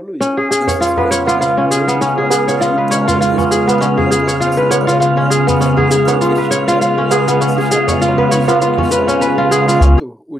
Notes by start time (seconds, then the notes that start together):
0.20 C#3 G#3 B3 C#4 F4 F5, shaker
0.38 G#4
0.51 G#4, shaker
0.67 C#5, tabla tin, tabla ge, shaker
0.81 F4, shaker
0.97 B4, tabla na, tabla tin, tabla ge
1.11 C#5, shaker
1.27 F4, tabla na, shaker
1.41 F4, shaker
1.57 C#4, tabla tin
1.71 G#4, shaker
1.88 B3, shaker
2.01 C#4, shaker
2.17 G#4
2.30 G#4, tabla na, shaker
2.48 C#5, tabla na, shaker
2.61 F4, shaker
2.77 B4
2.91 C#5, shaker
3.07 F4, tabla tin, tabla ge, shaker
3.21 F4, shaker
3.38 C#4, tabla na, tabla tin, tabla ge
3.51 G#4, shaker
3.67 B3, tabla na, shaker
3.81 C#4, shaker
3.97 G#4, tabla ge
4.10 G#4, tabla tin, shaker
4.27 C#5, shaker
4.40 F4, shaker
4.57 B4
4.71 C#5, tabla na, shaker
4.87 F4, tabla tin, shaker
5.00 F4, shaker
5.17 C#4
5.30 G#4, shaker
5.47 B3, tabla tin, tabla ge, shaker
5.61 C#4, shaker
5.77 G#4, tabla na, tabla tin, tabla ge
5.91 G#4, shaker
6.08 C#5, tabla na, shaker
6.21 F4, shaker
6.38 B4, tabla tin
6.51 C#5, shaker
6.68 F4, shaker
6.81 F4, shaker
6.98 C#4
7.11 G#4, tabla na, shaker
7.28 B3, tabla na, shaker
7.41 C#4, shaker
7.58 G#4
7.71 G#4, shaker
7.88 C#5, tabla tin, tabla ge, shaker
8.01 F4, shaker
8.17 B4, tabla na, tabla tin, tabla ge
8.31 C#5, shaker
8.48 F4, tabla na, shaker
8.61 F4, shaker
8.77 C#4, tabla ge
8.91 B4, tabla tin, shaker
9.08 C#4, shaker
9.21 B4, shaker
9.38 F4
9.51 G#4, tabla na, shaker
9.68 F4, tabla tin, shaker
9.81 C#2 C#4, shaker